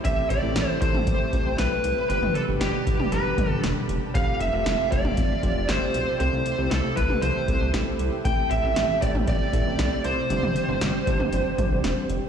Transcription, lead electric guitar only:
X:1
M:4/4
L:1/8
Q:1/4=117
K:Am
V:1 name="Lead electric guitar"
e d2 c3 B2 | B A G2 B2 z2 | f e2 d3 c2 | c2 A B c2 z2 |
g e2 d d3 c- | c6- c z |]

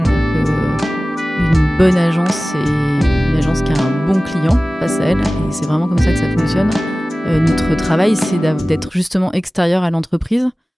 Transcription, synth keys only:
X:1
M:4/4
L:1/8
Q:"Swing 16ths" 1/4=81
K:Em
V:1 name="Synth keys"
[E,A,B,DG]8 | [E,G,B,DG]4- [E,G,B,DG] [E,G,B,DG]3 | [E,A,B,CDG]4 [E,F,G,B,DF]4 |]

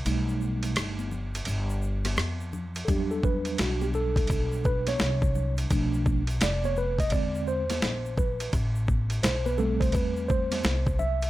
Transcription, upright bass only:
X:1
M:4/4
L:1/8
Q:"Swing 16ths" 1/4=85
K:Bm
V:1 name="Upright bass" clef=bass
B,,,2 G,,,2 G,,,2 =F,,2 | E,,2 B,,,2 B,,,2 =C,,2 | B,,,2 =F,,,2 E,,2 ^A,,,2 | A,,,2 B,,,2 E,,2 =C,,2 |]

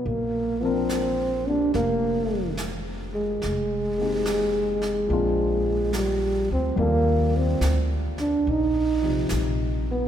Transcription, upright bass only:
X:1
M:4/4
L:1/8
Q:"Swing" 1/4=72
K:Bb
V:1 name="Upright bass" clef=bass
B,,,4 F,,,4 | F,,,4 B,,,3 D,, | E,,2 D,,2 B,,,2 B,,,2 |]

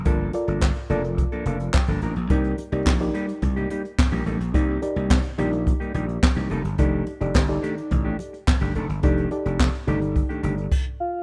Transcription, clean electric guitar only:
X:1
M:4/4
L:1/16
Q:1/4=107
K:Cdor
V:1 name="Clean electric guitar"
[F,B,DA]2 z [F,B,DA] z2 [F,B,DA] z2 [F,B,DA] [F,B,DA] z2 [F,B,DA] [F,B,DB] z | [G,B,EG]2 z [G,B,EG] z2 [G,B,EG] z2 [G,B,EG] [G,B,EG] z2 [G,B,EG] [G,B,EA] z | [G,B,EG]2 z [G,B,EG] z2 [G,B,EG] z2 [G,B,EG] [G,B,EG] z2 [G,B,EG] [G,B,EA] z | [E,A,DG]2 z [E,A,DG] z2 [E,A,DG] z2 [E,A,DG] z3 [E,A,DG] [E,A,DA] z |
[E,A,DG]2 z [E,A,DG] z2 [E,A,DG] z2 [E,A,DG] [E,A,DG] z4 z |]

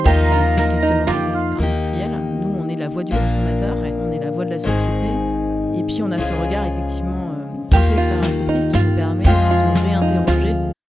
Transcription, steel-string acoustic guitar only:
X:1
M:3/4
L:1/8
Q:1/4=118
K:Eb
V:1 name="Steel-string acoustic guitar"
[E,F,B,EF]6 | [E,B,EG]6 | [B,,F,B,DB]6 | [A,,E,A,CEA]6 |
[_D,F,A,FA]6 | [E,B,FG]6 | [F,,C,F,A,FA]6 |]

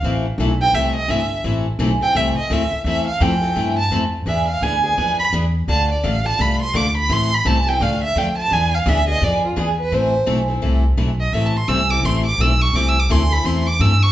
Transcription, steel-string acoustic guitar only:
X:1
M:4/4
L:1/16
Q:"Swing" 1/4=170
K:Am
V:1 name="Steel-string acoustic guitar"
[E,A,CEA]2 z2 [E,A,CEA] z [CEA]2 [E,A,CEA]2 z2 [E,A,CEA] z3 | [E,A,CEA]2 z2 [E,A,CEA] z [CEA]2 [E,A,CEA]2 z2 [E,A,CEA] z3 | [E,A,CEA]2 z2 [E,A,CEA] z [CEA]2 [E,A,CEA]2 z2 [E,A,CEA] z3 | [E,B,D^G]2 z2 [E,B,DG] z [B,DG]2 [E,B,DG]2 z2 [E,B,DG] z3 |
[D,A,DFA]2 z2 [D,A,DFA] z [DFA]2 [D,A,DFA]2 z2 [D,A,DFA] z3 | [E,A,CEA]2 z2 [E,A,CEA] z [CEA]2 [D,A,DFA]2 z2 [D,A,DFA] z3 | [E,B,D^G]2 z2 [E,B,DG] z [B,DG]2 [E,B,DG]2 z2 [E,B,DG] z3 | [E,A,CEA]2 z2 [E,A,CEA] z [CEA]2 [E,A,CEA]2 z2 [E,A,CEA] z3 |
[E,A,CEA]2 z2 [E,A,CEA] z [CEA]2 [E,A,CEA]2 z2 [E,A,CEA] z3 | [E,A,CEA]2 z2 [E,A,CEA] z [CEA]2 [E,A,CEA]2 z2 [E,A,CEA] z3 |]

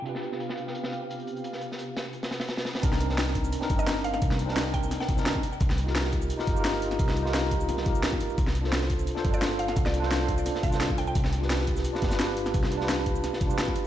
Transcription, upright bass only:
X:1
M:4/4
L:1/8
Q:"Swing 16ths" 1/4=173
K:Cdor
V:1 name="Upright bass" clef=bass
z8 | z8 | C,,4 z G,,,3 | C,,4 z C,,2 z |
C,,4 z G,,,3 | C,,4 C,,3 G,,, | C,,4 z G,,,3 | C,,4 z C,,3 |
C,,4 z G,,,3 | C,,4 z C,, z2 |]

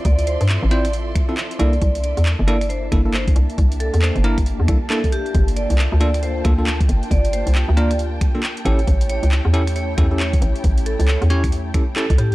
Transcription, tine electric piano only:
X:1
M:4/4
L:1/16
Q:"Swing 16ths" 1/4=136
K:Aphr
V:1 name="Tine electric piano"
z6 [CEFc] z4 [CEFA] z2 [B,DEA] z | z6 [B,DEA] z3 [B,DEA] [B,DEA] z4 | z6 [B,DEB] z3 [B,DEA] z [B,DEA] z3 | z6 [B,DFA] z3 [B,DFA] [B,DFA] z4 |
z6 [B,DFB] z4 [B,DFA] z2 [^CEGA] z | z6 [^CEGA] z3 [CEGA] [CEGA] z4 | z6 [^CEG^c] z3 [CEGA] z [CEGA] z3 |]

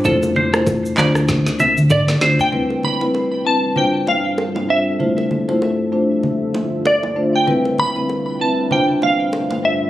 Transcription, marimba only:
X:1
M:4/4
L:1/16
Q:"Swing 16ths" 1/4=97
K:C
V:1 name="Marimba"
[A,EFc]2 z [A,EFc]3 [A,DFc]2 z6 [A,DFc]2 | [G,CEB]2 z [G,CEB]3 [G,CEB]2 [G,DFc]6 [G,DFc]2 | [A,EFc]2 z [A,EFc]3 [A,DFc]2 z6 [A,DFc]2 | [G,CEB]2 z [G,CEB]3 [G,CEB]2 [G,DFc]6 [G,DFc]2 |]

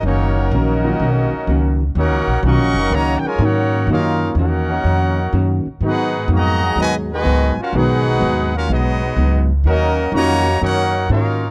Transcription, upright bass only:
X:1
M:4/4
L:1/8
Q:"Swing" 1/4=125
K:Ebm
V:1 name="Upright bass" clef=bass
G,,,2 B,,,2 C,, z D,,2 | (3E,, D,, B,,, (3C,, B,,, G,,, D,, z A,,2 | G,,2 _F,,2 =F,,2 G,, z | A,,2 F,,2 E,,2 D,, z |
C,,2 E,,2 C,,2 D,,2 | E,,2 F,,2 G,,2 A,,2 |]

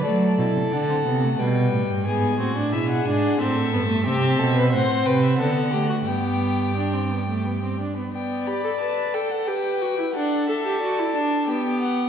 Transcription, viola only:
X:1
M:3/4
L:1/16
Q:1/4=89
K:G
V:1 name="Viola"
A,2 E2 D C B, A, G,4 | B,2 C D E2 D2 C2 B, A, | C4 C4 B,2 A,2 | B,4 D C B, A, B, C D B, |
B,2 G A B2 A2 G2 F E | D2 A G F E D2 B,4 |]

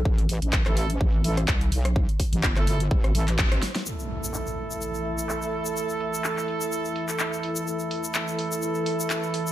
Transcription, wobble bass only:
X:1
M:4/4
L:1/16
Q:"Swing 16ths" 1/4=126
K:C
V:1 name="Wobble bass" clef=bass
A,,,2 A,,, A,,,2 A,,,3 A,,,4 C,,2 B,,,2- | B,,, z2 A,,, G,,,4 A,,,2 A,,,4 z2 | z16 | z16 |
z16 |]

